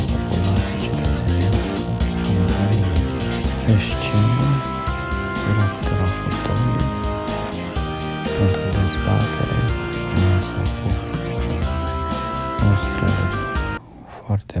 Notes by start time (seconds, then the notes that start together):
0.08 A#1 A#2 F3 A#3 A#4 F5, kick, closed hi-hat
0.32 closed hi-hat
0.44 closed hi-hat
0.56 G2 G3 D4 G4, kick, snare, closed hi-hat
0.80 A#1 A#2 F3, closed hi-hat
0.93 D2 D3 A3 D4
1.04 kick, closed hi-hat
1.17 A#1 A#2 F3
1.27 F2 F3 C4, closed hi-hat
1.40 A#1 A#2 F3, closed hi-hat
1.52 A#1 A#2 F3, kick, snare, closed hi-hat
1.64 G2 G3 D4
1.76 A#1 A#2 F3, closed hi-hat
2.00 A#1 A#2 F3 A#3 G5, kick, closed hi-hat
2.24 closed hi-hat
2.48 G2 G3 D4 G4, kick, snare, closed hi-hat
2.72 A#1 A#2 F3, closed hi-hat
2.83 D2 D3 A3
2.95 C2 C3 G3 C4, kick, closed hi-hat
3.19 A#1 A#2 F3 A#3, closed hi-hat
3.32 closed hi-hat
3.43 C2 C3 G3 C4, kick, snare, closed hi-hat
3.67 A#1 A#2 F3 A#3, closed hi-hat
3.80 closed hi-hat
3.91 C2 C3 G3 C4 E4 G4 E5 C6, kick, crash
3.95 C5
4.15 C2 C4 E4 G4, closed hi-hat
4.39 C2 G3 C4 E4 G4, snare, closed hi-hat
4.53 snare
4.63 C2, closed hi-hat
4.86 C2 C3 G3 C4 E4 F4 G4, kick, closed hi-hat
5.11 G2 C4 E4 G4, kick, closed hi-hat
5.35 C2 G3 C4 E4 G4, snare, closed hi-hat
5.58 G2 C4 E4 G4, closed hi-hat
5.81 G#1 G#2 D#3 G#3 C4 D#4 G#4 C5 D#5, kick, closed hi-hat
5.85 G#4
6.06 G#1 G#3 C4 D#4 G#4, closed hi-hat
6.30 G#1 G#3 C4 D#4 G#4, snare, closed hi-hat
6.56 G#1, closed hi-hat
6.78 G#2 D#3 G#3 C4 D#4 G#4, kick, closed hi-hat
7.03 G#3 C4 D#4 G#4, kick, closed hi-hat
7.27 G#1 G#3 C4 D#4 G#4, snare, closed hi-hat
7.51 F2 G#3 C4 D#4 G#4, closed hi-hat
7.75 D#2 D#3 G3 A#3 D#4 G4 A#4 G5 D#6, kick, closed hi-hat
8.00 D#2 A#3 D#4 G4, closed hi-hat
8.24 D#2 G3 A#3 D#4 G4 A#4, snare, closed hi-hat
8.49 D#2, closed hi-hat
8.71 D#2 D#3 G3 A#3 D#4 G4, kick, closed hi-hat
8.96 A#2 A#3 D#4 G4, kick, closed hi-hat
9.20 D#2 G3 A#3 D#4 G4, snare, closed hi-hat
9.45 C2 A#3 D#4 G4, closed hi-hat
9.68 A#1 A#2 D3 F3 A#3 D4 F4 A#4 D5 F5 D6, kick, closed hi-hat
9.93 A#1 F3 A#3 D4 A#4, closed hi-hat
10.16 A#1 F3 A#3 D4 A#4, snare, closed hi-hat
10.30 snare
10.41 A#1, closed hi-hat
10.65 A#2 D3 F3 A#3 D4 A#4, kick, closed hi-hat
10.89 F3 A#3 D4 A#4, kick, closed hi-hat
11.13 A#1 F3 A#3 D4 A#4, high tom
11.27 mid tom
11.38 B1 F3 A#3 D4 A#4, kick
11.50 floor tom
11.60 C2 C3 G3 C4 E4 G4 C5 E5 G5 E6, kick, closed hi-hat
11.66 E4
11.85 C2 C4 E4 G4, closed hi-hat
12.10 C2 G3 C4 E4 G4, snare, closed hi-hat
12.15 E4
12.33 C2, closed hi-hat
12.59 C2 C3 G3 C4 E4 F4 G4, kick, closed hi-hat
12.83 G2 C4 E4 G4, kick, closed hi-hat
13.05 C2 G3 C4 E4 G4, snare, closed hi-hat
13.29 G1 E4 G4, closed hi-hat
13.33 C4 G4
13.54 G#1 G#2 D#3 G#3 C4 D#4 G#4 A#4 D#5 G#5 D#6, kick, closed hi-hat